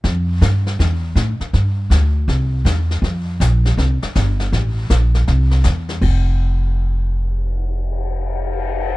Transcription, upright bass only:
X:1
M:4/4
L:1/8
Q:"Swing" 1/4=160
K:F
V:1 name="Upright bass" clef=bass
F,,2 G,,2 E,,2 A,, z | G,,2 D,,2 C,,2 E,,2 | F,,2 B,,,2 C,, z G,,,2 | A,,,2 B,,,2 C,,2 E,,2 |
F,,,8- | F,,,8 |]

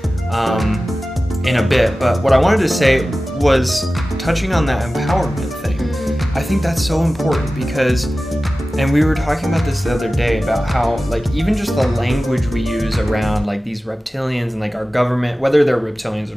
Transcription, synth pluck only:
X:1
M:4/4
L:1/16
Q:1/4=107
K:Gm
V:1 name="Synth pluck"
[A,CEFA]2 z [A,CEFG]2 z [A,CEFA]2 z [A,CEFA]3 z [A,CEFA]2 z | [A,CEFc]2 z [A,CEFA]2 z [A,CEFA]2 z [A,CEFA]3 z [A,CEFA]2 z | [A,CD^FA]2 z [A,CDFA]2 z [A,CDFA]2 z [A,CDFc]3 z [A,CDFA]2 z | [A,CD^FA]2 z [A,CDFA]2 z [A,CDFc]2 z [A,CDFA]3 z [A,CDFA]2 z |
[B,DFGB]2 z [B,DFGB]2 z [B,DFGB]2 z [B,DFGB]3 z [B,DFGB]2 z | [B,DFGB]2 z [B,DFGB]2 z [B,DFGA]2 z [B,DFGB]3 z [B,DFGB]2 z |]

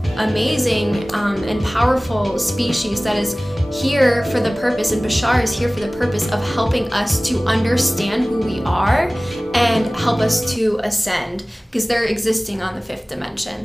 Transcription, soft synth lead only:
X:1
M:4/4
L:1/16
Q:"Swing 16ths" 1/4=68
K:G
V:1 name="Soft synth lead"
B4 A2 G2 B6 B2 | d2 e2 d2 F2 G2 A2 B3 z | B4 A2 G2 B6 B2 |]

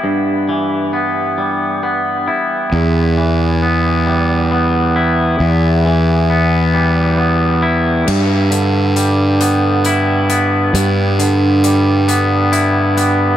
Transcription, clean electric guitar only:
X:1
M:6/8
L:1/8
Q:3/8=45
K:G
V:1 name="Clean electric guitar"
[G,,G,B,E] E, B, G, B, E | E,, E, B, G, B, E | E,, E, B, G, B, E | G,, D, G, B, E B, |
G,, D, G, B, E B, |]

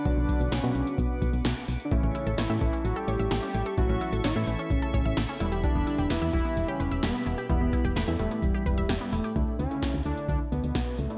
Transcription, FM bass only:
X:1
M:4/4
L:1/16
Q:1/4=129
K:D
V:1 name="FM bass" clef=bass
B,,, B,,, z B,,, B,,, B,, B,,, z B,,, z B,,, B,,, B,,, z B,,, z | A,,, A,,, z A,,, A,,, A,, A,,, z A,,, z A,,, A,,, A,,, z A,,, z | A,,, A,,, z A,,, A,,, A,, A,,, z A,,, z A,,, A,,, A,,, z E,,,2- | E,,, E,,, z E,,, E,,, E,, E,,, z E,,, z E,,, E,,, E,,, z E,,, z |
E,,, E,,, z E,,, E,,, E,, E,,, z E,,, z E,,, E,,, E,,, z E,,, z | D,, z D,, z2 D,, D,, z D,, z D,, D,, B,,, z C,, z |]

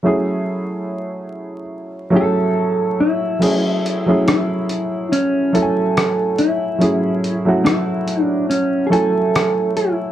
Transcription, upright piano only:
X:1
M:4/4
L:1/16
Q:"Swing 16ths" 1/4=71
K:F#m
V:1 name="Upright piano"
[F,A,CEG]6- [F,A,CEG] z3 [F,A,CEGA]4- [F,A,CEGA] z | [F,A,CEG]3 [F,A,CEG]6 z [F,A,CEFg]4- [F,A,CEFg] z | [F,A,CEG]3 [F,A,CEF]6 z [F,A,CEg]4- [F,A,CEg] z |]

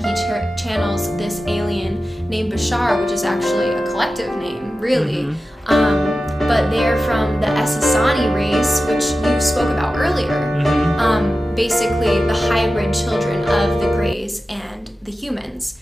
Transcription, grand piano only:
X:1
M:4/4
L:1/16
Q:"Swing 16ths" 1/4=85
K:Dphr
V:1 name="Grand piano"
[Af]4 [Fd]4 [Fd]6 z2 | [Fd]3 [Ec] [Fc]4 [CG]6 z2 | [D^FAd]2 [DFAd]2 [DFAd]2 [DFAc]2 [DFAc]2 [DFAd]2 [DFAc]2 [DFAd]2 | [D^FAd]2 [DFAd]2 [DFAd]2 [DFAd]2 [DFAd]2 [DFAd]2 [DFAd]2 [=FABd]2- |
[FABd]2 [FABf]2 [FABd]2 [FABd]2 [FABd]2 [FABd]2 [FABd]2 [FABd]2 |]
V:2 name="Grand piano" clef=bass
z4 [D,F,A,]2 z8 [D,F,A,]2 | z2 [C,F,G,]12- [C,F,G,]2 | D,6 z8 z2 | D,6 z8 D,2- |
D,4 z12 |]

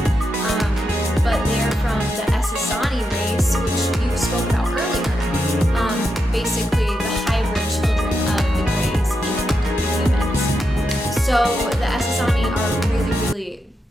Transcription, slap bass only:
X:1
M:4/4
L:1/16
Q:"Swing 16ths" 1/4=108
K:G#dor
V:1 name="Slap bass" clef=bass
G,,, z3 G,,, z D,,3 z C,,4 z2 | A,,, z3 A,,, z E,,3 z E,,3 z A,,, z | A,,, z3 A,,, z E,,3 z2 A,,,4 z | G,,, z3 G,,, z D,,3 z D,,3 z G,,, z |
G,,, z3 G,,, z D,,3 z C,,4 z2 | A,,, z3 A,,, z E,,3 z E,,3 z A,,, z |]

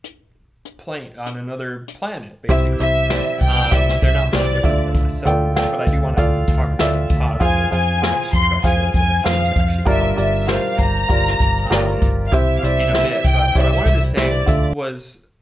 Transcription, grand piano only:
X:1
M:4/4
L:1/8
Q:"Swing 16ths" 1/4=98
K:Cmix
V:1 name="Grand piano"
z8 | [EGce] [EGce] [EGcd] z [EGcd] z [EGcd] [FAde]- | [FAde] [FAdg] [FAdg] z [FAdf] z [FAde] z | [F_Acf] [FAcf] [FAcf] z [FAcf] z [FAcf] z |
[FGBd] [FGBd] [FGBc] z [FGBd] z [FGBd] z | [EGce] [EGcd] [EGce] z [EGcd] z [EGce] [FAde] |]
V:2 name="Grand piano" clef=bass
z8 | C,3 z4 D,- | D,2 z6 | z8 |
G,,3 z4 z | C,3 z4 D, |]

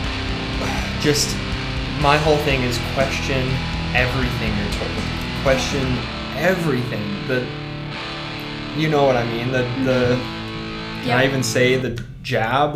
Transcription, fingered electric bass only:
X:1
M:4/4
L:1/8
Q:1/4=122
K:Dmix
V:1 name="Fingered electric bass" clef=bass
C,,, A,,, C,,, C,,, C,,, G,,, G,,, ^D,,, | E,,, E,,, E,,,2 E,,,2 E,,, E,,, | E,,, D,, E,,, E,,, E,,, B,,, B,,,, C,,, | z8 |
z8 | z8 |]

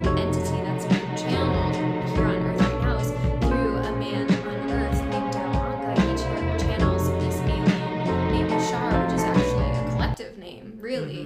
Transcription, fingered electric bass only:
X:1
M:4/4
L:1/16
Q:"Swing 16ths" 1/4=71
K:Fphr
V:1 name="Fingered electric bass" clef=bass
F,,,3 z3 F,,,2 z2 =A,,,2 =B,,, B,,, A,,,2 | B,,,3 z3 D,,2 z4 C,,2 =E,,,2 | F,,,3 z3 F,,,2 z2 =A,,,2 =B,,, B,,, A,,,2 |]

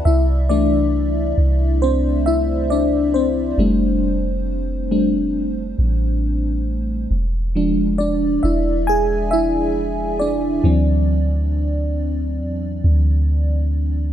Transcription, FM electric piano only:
X:1
M:4/4
L:1/16
Q:1/4=68
K:Clyd
V:1 name="FM electric piano"
[Ee]2 [Dd]6 [Cc]2 [Ee]2 [Dd]2 [Cc]2- | [Cc]4 z12 | z4 [Dd]2 [Ee]2 [^G^g]2 [Ee]4 [Dd]2- | [Dd]2 z12 z2 |]
V:2 name="FM electric piano"
d z [E,A,D]6 z8 | [G,A,D]6 [G,A,D]2 z8 | z2 [=F,^G,D]2 z12 | [E,F,C]6 z8 z2 |]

